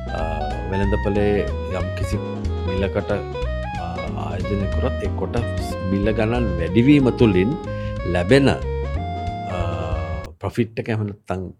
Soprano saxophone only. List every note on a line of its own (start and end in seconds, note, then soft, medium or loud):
0.09 0.23 G5 medium
0.21 0.40 G#5 loud
0.40 0.55 F#5 loud
0.53 0.72 G#5 loud
0.73 0.87 A5 loud
0.85 1.07 A#5 loud
1.05 1.21 G#5 medium
1.20 1.38 F#5 medium
1.38 1.52 D#5 medium
1.51 1.72 B4 medium
1.71 1.85 C#5 loud
1.83 2.02 D#5 medium
2.03 2.18 C#5 medium
2.17 2.35 B4 medium
2.36 2.50 D#4 soft
2.49 2.67 G#4 medium
2.68 2.83 B4 loud
2.81 3.02 A#4 medium
3.01 3.15 G#4 medium
3.13 3.32 F#4 medium
3.34 3.47 B4 loud
3.46 3.66 D#5 loud
3.65 3.80 G#5 loud
3.79 3.97 F#5 loud
3.98 4.04 C#5 medium
4.44 4.65 C#5 medium
4.63 5.06 D#5 loud
5.42 5.63 D#5 medium
5.61 5.71 F5 loud
5.71 6.05 C5 medium
6.04 6.36 C#5 medium
6.38 6.71 C5 medium
6.70 6.92 A#4 medium
6.91 7.01 C5 medium
7.02 7.20 G#4 medium
7.22 7.63 G#4 medium
7.67 7.96 C5 medium
7.99 8.28 C#5 medium
8.32 8.65 C5 medium
8.64 8.86 A#4 medium
8.85 8.99 C#5 medium
8.97 9.52 F5 loud
9.50 9.65 C#5 medium
9.64 9.94 C5 medium
9.95 10.26 C#5 medium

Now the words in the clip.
වෙළඳපලේ යම් කිසි මිලකට ආයෝජනය කරොත් එ කොට මිල්ල ගණන් වැඩිවීම තුළින් ලැබෙන ප්‍රොෆිට්ට කැමනත්තං